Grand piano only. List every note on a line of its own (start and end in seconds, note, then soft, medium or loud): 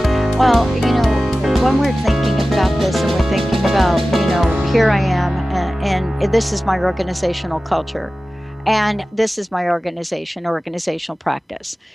0.04 0.78 G#2 medium
0.04 0.34 C4 medium
0.04 0.34 D#4 medium
0.04 0.34 F#4 medium
0.04 0.34 G#4 medium
0.04 0.34 D#5 loud
0.42 0.70 C4 medium
0.42 0.70 D#4 medium
0.42 0.70 F#4 medium
0.42 0.70 G#4 medium
0.42 0.70 C5 medium
0.82 0.98 C4 medium
0.82 0.99 D#4 medium
0.82 0.98 F#4 medium
0.82 0.98 G#4 medium
0.82 0.99 F#5 medium
1.04 1.35 C4 loud
1.04 1.35 D#4 medium
1.04 1.35 F#4 medium
1.04 1.34 G#4 medium
1.04 1.35 D#5 medium
1.43 1.73 C4 medium
1.43 1.72 D#4 medium
1.43 1.73 F#4 medium
1.43 1.72 G#4 medium
1.43 1.73 C5 loud
1.56 1.84 C6 medium
1.84 2.36 G#5 medium
2.07 2.90 C#3 medium
2.07 2.40 E4 medium
2.07 2.40 G#4 medium
2.07 2.40 C#5 loud
2.51 2.82 E4 medium
2.51 2.82 G#4 medium
2.51 2.82 D#5 loud
2.94 3.13 E4 medium
2.94 3.13 G#4 medium
2.94 3.13 C5 loud
3.19 3.55 E4 medium
3.19 3.55 G#4 medium
3.19 3.55 C#5 loud
3.52 3.78 G#5 medium
3.64 4.00 E4 medium
3.64 4.00 G#4 medium
3.64 3.99 C#5 loud
3.78 4.11 E5 medium
4.13 4.35 E4 loud
4.13 4.35 G#4 medium
4.13 4.35 C#5 loud
4.13 4.41 E5 medium
4.40 9.01 C#2 medium
4.40 8.99 C#4 medium
4.40 9.00 E4 medium
4.40 9.01 G#4 medium
4.44 9.03 E5 medium